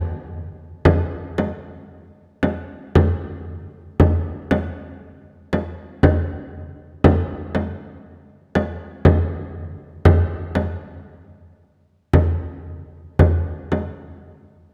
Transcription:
0.85 frame drum
1.38 frame drum
2.43 frame drum
2.95 frame drum
4.00 frame drum
4.51 frame drum
5.53 frame drum
6.03 frame drum
7.04 frame drum
7.55 frame drum
8.55 frame drum
9.05 frame drum
10.05 frame drum
10.55 frame drum
12.13 frame drum
13.19 frame drum
13.72 frame drum

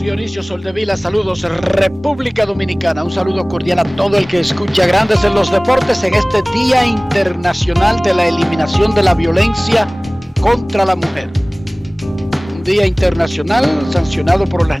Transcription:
Already playing: F1 F2 G#3 C4 D4 G4
0.77 muted fretless electric bass stroke
0.91 G#1
1.58 F2 G#3 C4 D4 G4
2.22 E1
2.54 F1 F2 G#3 C4 D4 G4
3.04 F2 G#3 C4 D4 G4
3.18 F2 G#3 C4 D4 G4
3.37 muted fretless electric bass stroke
3.52 F1
3.85 snare
4.18 snare
4.35 F2 G#3 C4 D4 G4
4.50 snare
4.68 snare
4.83 E1, snare
5.00 snare
5.15 F1 F2 G#3 C4 D4 F4 G4, kick, closed hi-hat, shaker
5.32 closed hi-hat
5.47 F4, closed hi-hat, shaker
5.65 closed hi-hat, shaker
5.80 cross-stick, snare, closed hi-hat, shaker
5.98 muted fretless electric bass stroke
6.12 G#1 C5, kick, closed hi-hat, shaker
6.30 closed hi-hat, shaker
6.46 A#4, closed hi-hat, shaker
6.63 closed hi-hat
6.77 F2 G#3 C4 D4 G#4 G5, closed hi-hat, shaker
6.97 closed hi-hat
7.10 cross-stick, snare, closed hi-hat, shaker
7.28 closed hi-hat
7.43 E1, closed hi-hat, shaker
7.61 kick, closed hi-hat
7.76 F1 F2 G#3 C4 D4 F4 G4, kick, closed hi-hat, shaker
7.93 closed hi-hat
8.08 F4, closed hi-hat, shaker
8.26 F2 G#3 C4 D4 G4, closed hi-hat, shaker
8.40 F2 G#3 C4 D4 G5, cross-stick, snare, closed hi-hat, shaker
8.59 muted fretless electric bass stroke
8.73 F1 G#4, kick, snare, closed hi-hat, shaker
8.91 closed hi-hat, shaker
9.06 kick, closed hi-hat, shaker
9.24 closed hi-hat
9.38 G#4, kick, closed hi-hat, shaker
9.57 F2 G#3 C4 D4 G5, closed hi-hat
9.72 cross-stick, snare, closed hi-hat, shaker
9.89 closed hi-hat
10.04 E1, closed hi-hat, shaker
10.22 closed hi-hat
10.36 F1 F2 G#3 C4 D4 G4, kick, closed hi-hat, shaker
10.54 closed hi-hat
10.69 closed hi-hat, shaker
10.86 closed hi-hat, shaker
11.02 cross-stick, snare, closed hi-hat, shaker
11.20 muted fretless electric bass stroke
11.35 G#1, kick, closed hi-hat, shaker
11.52 closed hi-hat, shaker
11.67 closed hi-hat, shaker
11.85 closed hi-hat
11.99 F2 G#3 C4 D4 G4, closed hi-hat, shaker
12.18 closed hi-hat
12.32 cross-stick, snare, closed hi-hat, shaker
12.50 closed hi-hat
12.65 E1, closed hi-hat, shaker
12.83 kick, closed hi-hat
12.97 F1 F2 G#3 C4 D4 G4, kick, closed hi-hat, shaker
13.15 closed hi-hat
13.30 closed hi-hat, shaker
13.47 F2 G#3 C4 D4 G4, closed hi-hat, shaker
13.62 F2 G#3 C4 D4 G4, cross-stick, snare, closed hi-hat, shaker
13.81 muted fretless electric bass stroke, closed hi-hat
13.95 F1, kick, snare, closed hi-hat, shaker
14.13 closed hi-hat, shaker
14.28 kick, closed hi-hat, shaker
14.46 closed hi-hat
14.60 kick, closed hi-hat, shaker

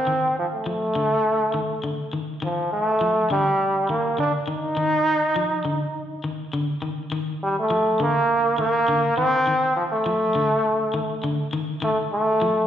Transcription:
Already playing: C4
0.07 D#3
0.39 F3
0.55 A3
0.66 F3
0.95 D3
1.54 D#3
1.84 D3
2.13 D#3
2.42 D#3 F3
2.73 A3
3.01 F3
3.30 D3 G3
3.89 D#3 A#3
4.18 D3 D4
4.48 D#3 D#4
4.77 D#3
5.36 F3
5.65 D3
6.24 D#3
6.53 D3
6.82 D#3
7.12 D#3
7.43 G3
7.59 A3
7.70 F3
8.00 D3 A#3
8.58 D#3 A#3
8.88 D3
9.17 D#3 C4
9.47 D#3
9.76 F3
9.92 A3
10.06 F3
10.35 D3
10.94 D#3
11.24 D3
11.53 D#3
11.82 D#3 A3
12.13 A3
12.42 F3

